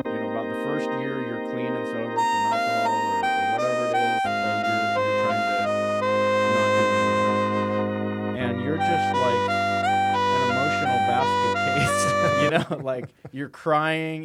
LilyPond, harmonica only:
\new Staff \with { instrumentName = "Harmonica" } { \time 12/8 \key c \minor \tempo 4. = 58 r2. bes''8 f''8 bes''8 g''8 ees''8 g''8 | f''8 f''8 c''8 f''8 ees''8 c''2. r8 | r8 g''8 b'8 f''8 g''8 b'8 f''8 g''8 b'8 f''8 d''4 | }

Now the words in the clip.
You know, about the first year you're clean and sober from alcohol or, or whatever it is that you're you're trying to not do anymore, and you're just like an emotional basket case. you know, like you're crying.